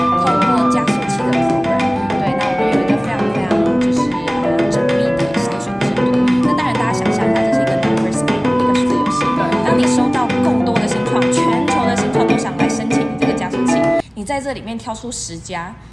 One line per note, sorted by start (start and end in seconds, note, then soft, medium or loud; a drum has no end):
0.00 0.37 G1 medium
0.00 0.25 D6 loud
0.12 0.24 F3 medium
0.12 0.24 F4 medium
0.12 0.25 F5 medium
0.12 high bongo soft
0.12 high conga soft
0.26 0.40 D3 medium
0.26 0.40 D4 medium
0.26 0.40 D5 medium
0.26 0.55 E6 loud
0.26 high bongo medium
0.26 high conga medium
0.26 high timbale medium
0.26 low timbale medium
0.42 0.71 D2 medium
0.42 0.68 B2 medium
0.42 0.68 B3 medium
0.42 0.68 B4 medium
0.42 high conga soft
0.42 high timbale medium
0.42 claves medium
0.57 0.86 D6 loud
0.57 high bongo medium
0.57 high conga soft
0.73 0.87 D2 medium
0.73 0.99 D3 medium
0.73 0.99 D4 medium
0.73 0.99 D5 medium
0.73 high bongo soft
0.73 high conga soft
0.87 1.60 C2 medium
0.87 1.17 G5 medium
0.87 high bongo soft
0.87 low bongo medium
0.87 high conga medium
0.87 high timbale medium
0.87 low timbale medium
0.87 claves medium
1.02 1.16 G3 medium
1.02 1.17 G4 medium
1.02 1.17 G5 medium
1.02 high bongo soft
1.02 high conga medium
1.02 high timbale medium
1.19 1.32 B2 medium
1.19 1.32 B3 medium
1.19 1.32 B4 medium
1.19 1.25 A5 loud
1.19 high bongo medium
1.19 high conga soft
1.33 1.60 E3 medium
1.33 1.60 E4 medium
1.33 1.60 E5 medium
1.33 1.64 G5 medium
1.33 high bongo soft
1.33 high conga soft
1.33 high timbale medium
1.33 claves medium
1.49 high bongo medium
1.49 high conga medium
1.49 low timbale medium
1.64 2.08 G2 medium
1.64 1.91 B3 medium
1.64 1.91 B4 medium
1.64 1.79 E5 loud
1.64 1.91 B5 medium
1.64 high conga soft
1.64 high timbale medium
1.80 1.97 G5 loud
1.80 high bongo medium
1.80 high conga soft
1.80 low conga medium
1.80 high timbale medium
1.80 claves medium
1.96 2.22 G3 medium
1.96 2.22 G4 medium
1.96 2.22 G5 medium
1.96 2.14 A5 medium
1.96 high bongo soft
1.96 high conga soft
1.96 low conga medium
2.10 2.83 D2 medium
2.10 2.28 G5 medium
2.10 high bongo soft
2.10 low bongo medium
2.10 high conga soft
2.10 high timbale medium
2.10 low timbale medium
2.26 2.52 C4 medium
2.26 2.53 C5 medium
2.26 3.35 F#5 loud
2.26 2.52 C6 medium
2.26 high bongo soft
2.26 high conga medium
2.41 high bongo medium
2.41 high conga soft
2.41 high timbale medium
2.41 claves medium
2.58 2.71 A3 medium
2.58 3.02 D4 loud
2.58 2.71 A4 medium
2.58 2.71 A5 medium
2.58 high bongo soft
2.58 high conga soft
2.72 2.86 F#3 medium
2.72 2.86 F#4 medium
2.72 2.87 F#5 medium
2.72 high bongo soft
2.72 high conga medium
2.72 high timbale medium
2.88 3.18 A1 medium
2.88 3.14 C3 medium
2.88 3.14 C4 medium
2.88 3.14 C5 medium
2.88 high conga soft
2.88 high timbale medium
2.88 claves medium
3.04 3.12 B3 loud
3.04 high bongo medium
3.04 high conga soft
3.13 3.34 C4 loud
3.19 3.34 A1 medium
3.19 3.45 F#3 medium
3.19 3.45 F#4 medium
3.19 3.45 F#5 medium
3.19 high bongo soft
3.19 high conga soft
3.19 low timbale loud
3.35 4.07 G1 medium
3.35 3.66 A3 medium
3.35 high bongo soft
3.35 low bongo medium
3.35 high conga medium
3.35 low timbale medium
3.35 claves medium
3.50 3.63 E3 medium
3.50 3.63 E4 medium
3.50 3.64 E5 medium
3.50 high bongo soft
3.50 high conga medium
3.50 low timbale medium
3.66 3.91 B2 medium
3.66 3.91 B3 medium
3.66 3.92 B4 medium
3.66 high bongo medium
3.66 high conga soft
3.81 high bongo soft
3.81 high conga soft
3.81 high timbale medium
3.96 4.22 D3 medium
3.96 4.22 D4 medium
3.96 4.22 D5 medium
3.96 4.15 B5 loud
3.96 high bongo medium
3.96 high conga medium
3.96 low timbale medium
4.12 4.56 D2 medium
4.12 4.30 A5 loud
4.12 high conga soft
4.12 high timbale medium
4.27 4.40 B3 medium
4.27 4.40 B4 medium
4.27 4.46 G5 loud
4.27 4.40 B5 medium
4.27 high bongo medium
4.27 high conga soft
4.27 low conga medium
4.27 high timbale loud
4.42 4.68 E3 medium
4.42 4.68 E4 medium
4.42 4.76 D5 medium
4.42 4.68 E5 medium
4.42 high bongo soft
4.42 high conga soft
4.42 low conga medium
4.58 5.31 C#2 medium
4.58 high bongo soft
4.58 low bongo medium
4.58 high conga soft
4.58 high timbale medium
4.58 low timbale medium
4.73 4.99 B2 medium
4.73 4.99 B3 medium
4.73 4.99 B4 medium
4.73 5.36 C#5 medium
4.73 high bongo soft
4.73 high conga medium
4.89 high bongo medium
4.89 high conga soft
4.89 high timbale medium
5.05 5.30 E3 medium
5.05 5.31 E4 medium
5.05 5.31 E5 medium
5.05 high bongo soft
5.05 high conga soft
5.19 high bongo soft
5.19 high conga medium
5.19 high timbale medium
5.19 low timbale medium
5.34 5.79 C2 medium
5.34 5.61 A#2 medium
5.34 5.61 A#3 medium
5.34 5.61 A#4 medium
5.34 high conga soft
5.34 high timbale medium
5.52 high bongo medium
5.52 high conga soft
5.66 5.92 G3 medium
5.66 5.92 G4 medium
5.66 5.92 G5 medium
5.66 high bongo soft
5.66 high conga soft
5.81 6.54 B1 medium
5.81 high bongo soft
5.81 low bongo medium
5.81 high conga medium
5.81 high timbale medium
5.81 low timbale medium
5.97 6.10 B2 medium
5.97 6.10 B3 loud
5.97 6.10 B4 medium
5.97 high bongo soft
5.97 high conga medium
5.97 high timbale medium
6.12 6.38 B2 medium
6.12 6.38 B3 medium
6.12 6.38 B4 medium
6.12 high bongo medium
6.12 high conga soft
6.28 high bongo soft
6.28 high conga soft
6.28 high timbale loud
6.40 6.69 D3 medium
6.40 6.69 D4 medium
6.40 6.46 D6 medium
6.40 high conga medium
6.40 low timbale medium
6.45 6.70 D5 medium
6.45 6.60 C6 loud
6.45 high bongo medium
6.59 7.03 B2 medium
6.59 6.77 B5 loud
6.59 high conga soft
6.59 high timbale medium
6.75 6.87 B3 medium
6.75 6.87 B4 medium
6.75 6.93 A5 loud
6.75 6.87 B5 medium
6.75 high bongo medium
6.75 high conga soft
6.75 low conga medium
6.75 high timbale medium
6.89 7.15 F#3 medium
6.89 7.16 F#4 medium
6.89 7.16 F#5 medium
6.89 7.24 F#5 loud
6.89 high bongo soft
6.89 high conga soft
6.89 low conga medium
7.05 7.77 A2 medium
7.05 high bongo soft
7.05 low bongo medium
7.05 high conga soft
7.05 high timbale medium
7.05 low timbale medium
7.21 7.46 A2 medium
7.21 7.46 A3 medium
7.21 7.47 A4 medium
7.21 7.84 E5 medium
7.21 high bongo soft
7.21 high conga medium
7.36 high bongo medium
7.36 high conga soft
7.36 high timbale medium
7.52 7.77 C3 medium
7.52 7.77 C4 medium
7.52 7.78 C5 medium
7.52 high bongo soft
7.52 high conga soft
7.67 high bongo medium
7.67 high conga medium
7.67 high timbale medium
7.67 low timbale medium
7.83 8.26 D2 medium
7.83 8.08 A2 medium
7.83 8.08 A3 medium
7.83 8.08 A4 medium
7.83 high conga soft
7.83 high timbale medium
7.97 high bongo medium
8.14 8.39 D3 medium
8.14 8.39 D4 medium
8.14 8.39 D5 medium
8.14 high bongo medium
8.14 high conga soft
8.28 9.01 G1 medium
8.28 8.43 A5 medium
8.28 low bongo medium
8.28 high conga medium
8.28 high timbale loud
8.28 low timbale medium
8.44 8.57 B2 medium
8.44 8.57 B3 medium
8.44 8.57 B4 medium
8.44 9.09 B5 loud
8.44 low bongo loud
8.44 high timbale medium
8.60 8.85 B2 medium
8.60 8.85 B3 medium
8.60 8.85 B4 medium
8.60 high bongo medium
8.60 high conga soft
8.75 high bongo soft
8.75 high conga soft
8.75 high timbale medium
8.75 claves medium
8.90 9.16 D3 medium
8.90 9.16 D4 medium
8.90 9.16 D5 medium
8.90 high bongo medium
8.90 high conga medium
8.90 low timbale medium
9.06 9.49 D2 medium
9.06 9.22 D6 loud
9.06 high conga soft
9.06 high timbale medium
9.21 9.34 B3 medium
9.21 9.34 B4 medium
9.21 9.35 B5 medium
9.21 9.37 D6 loud
9.21 high bongo medium
9.21 high conga soft
9.21 low conga medium
9.21 high timbale medium
9.21 claves medium
9.36 9.62 E3 medium
9.36 9.62 E4 medium
9.36 9.63 E5 medium
9.36 9.52 B5 loud
9.36 high bongo soft
9.36 high conga soft
9.36 low conga medium
9.52 10.24 G1 medium
9.52 9.72 A5 medium
9.52 high bongo soft
9.52 low bongo medium
9.52 high conga soft
9.52 high timbale medium
9.52 low timbale medium
9.68 9.93 B2 medium
9.68 9.93 B3 medium
9.68 9.93 B4 medium
9.68 9.86 B5 medium
9.68 high bongo soft
9.68 high conga medium
9.83 10.02 A5 loud
9.83 high bongo medium
9.83 high conga soft
9.83 high timbale medium
9.83 claves medium
9.98 10.23 D3 medium
9.98 10.24 D4 medium
9.98 10.24 D5 medium
9.98 10.92 G5 medium
9.98 high bongo soft
9.98 high conga soft
10.13 high bongo medium
10.13 high conga medium
10.13 high timbale medium
10.13 low timbale medium
10.29 10.72 G2 medium
10.29 10.54 B2 medium
10.29 10.54 B3 medium
10.29 10.55 B4 medium
10.29 high timbale medium
10.29 claves medium
10.45 high bongo medium
10.45 high conga soft
10.60 10.85 F3 medium
10.60 10.85 F4 medium
10.60 10.86 F5 medium
10.60 high bongo soft
10.60 high conga soft
10.75 11.47 C2 medium
10.75 high bongo soft
10.75 low bongo medium
10.75 high conga medium
10.75 high timbale medium
10.75 low timbale medium
10.75 claves medium
10.91 11.04 B2 medium
10.91 11.04 B3 medium
10.91 11.04 B4 medium
10.91 high bongo soft
10.91 high conga medium
10.91 high timbale medium
11.06 11.32 B2 medium
11.06 11.32 B3 medium
11.06 11.32 B4 medium
11.06 high bongo medium
11.22 high bongo soft
11.22 high conga soft
11.22 high timbale loud
11.22 claves medium
11.37 11.62 E3 medium
11.37 11.63 E4 medium
11.37 11.63 E5 medium
11.37 11.53 B5 loud
11.37 high bongo medium
11.37 high conga loud
11.37 low timbale medium
11.52 11.96 G2 medium
11.52 11.67 A5 loud
11.52 high conga soft
11.52 high timbale medium
11.67 11.81 B3 medium
11.67 11.81 B4 medium
11.67 11.81 G5 loud
11.67 11.81 B5 medium
11.67 high bongo medium
11.67 high conga soft
11.67 low conga medium
11.67 high timbale loud
11.67 claves medium
11.82 12.09 G3 medium
11.82 12.09 G4 medium
11.82 11.88 E5 medium
11.82 12.09 G5 medium
11.82 high bongo soft
11.82 high conga soft
11.98 12.28 D2 medium
11.98 12.04 F#5 medium
11.98 high bongo soft
11.98 low bongo medium
11.98 high conga soft
11.98 high timbale medium
11.98 low timbale medium
12.13 12.27 A2 medium
12.13 12.27 A3 loud
12.13 12.27 A4 medium
12.13 12.28 F#5 medium
12.13 high bongo soft
12.13 high conga medium
12.29 12.41 D2 loud
12.29 12.39 A3 loud
12.29 12.39 C4 loud
12.29 12.39 D4 medium
12.29 12.39 F#5 loud
12.29 low bongo loud
12.29 high conga medium
12.29 high timbale medium
12.29 claves loud
12.59 12.72 D2 medium
12.59 12.70 A3 loud
12.59 12.70 C4 medium
12.59 12.70 D4 loud
12.59 12.71 F#5 loud
12.59 low bongo medium
12.59 high conga loud
12.59 high timbale loud
12.59 claves loud
12.90 13.03 D2 loud
12.90 13.01 A3 medium
12.90 13.01 C4 medium
12.90 13.01 D4 loud
12.90 13.01 F#5 medium
12.90 low bongo medium
12.90 high conga loud
12.90 high timbale loud
12.90 claves loud
13.22 13.33 D2 medium
13.22 13.32 A3 loud
13.22 13.32 C4 loud
13.22 13.32 D4 loud
13.22 13.32 F#5 medium
13.22 low bongo loud
13.22 high conga medium
13.22 high timbale loud
13.22 claves loud
13.53 13.66 B2 medium
13.53 13.66 B3 medium
13.53 13.66 B4 medium
13.53 cowbell loud
13.53 low agogo medium
13.68 13.94 D3 medium
13.68 13.94 D4 medium
13.68 13.94 E4 medium
13.68 14.00 E5 loud
13.68 high conga soft
13.68 low agogo loud
13.68 claves medium
13.84 cowbell medium
13.84 high conga loud
13.84 low timbale medium